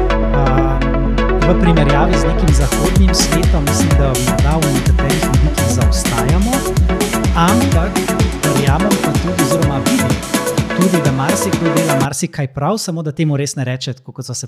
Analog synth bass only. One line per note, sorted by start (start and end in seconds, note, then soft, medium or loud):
0.00 2.46 F#1 medium
2.61 2.68 F#1 medium
2.72 2.81 F#1 loud
2.84 2.92 F#1 medium
3.08 3.16 F#1 medium
3.19 3.28 F#1 medium
3.32 3.40 F#1 medium
3.56 3.64 F#1 medium
3.67 3.76 F#2 loud
3.80 3.87 F#2 medium
4.03 4.11 F#1 medium
4.15 4.23 F#1 medium
4.27 4.35 F#1 medium
4.51 4.59 F#1 medium
4.62 4.71 F#1 loud
4.75 4.83 F#1 medium
4.99 5.07 F#1 medium
5.10 5.19 F#1 medium
5.23 5.30 F#1 medium
5.46 5.54 F#1 medium
5.58 5.66 F#2 loud
5.70 5.78 F#2 medium
5.94 6.02 F#1 medium
6.05 6.14 F#1 loud
6.18 6.26 F#1 medium
6.42 6.49 F#1 medium
6.53 6.62 F#1 medium
6.65 6.73 F#1 medium
6.89 6.97 F#1 medium
7.00 7.09 F#1 medium
7.13 7.21 F#1 medium
7.37 7.45 F#1 medium
7.48 7.57 F#2 loud
7.61 7.68 F#2 medium
7.84 7.92 F#1 medium
7.96 8.04 F#1 loud
8.08 8.16 F#1 medium
8.32 8.40 F#1 medium
8.43 8.52 F#1 loud
8.56 8.64 F#1 medium
8.80 8.88 F#1 medium
8.91 9.00 F#1 medium
9.04 9.11 F#1 medium
9.27 9.35 F#2 medium
9.38 9.47 F#1 loud
9.51 9.59 F#1 medium
9.75 9.83 F#2 medium
9.86 9.95 F#1 medium
9.99 10.07 F#2 medium
10.23 10.30 F#1 medium
10.34 10.43 F#1 loud
10.46 10.54 F#1 medium
10.70 10.78 F#1 medium
10.81 10.90 F#1 medium
10.94 11.02 F#1 medium
11.18 11.26 F#1 medium
11.29 11.38 F#2 loud
11.42 11.49 F#2 loud
11.65 11.73 F#1 medium
11.77 11.85 F#1 loud
11.89 11.97 F#1 medium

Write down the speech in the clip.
Um, v primerjavi z nekim zahodnim svetom, mislim, da morda v nekaterih vidikih zaostajamo, ampak verjamem pa tudi, oziroma vidim tudi, da marsikdo dela marsikaj prav, samo da temu res ne reče, kot so se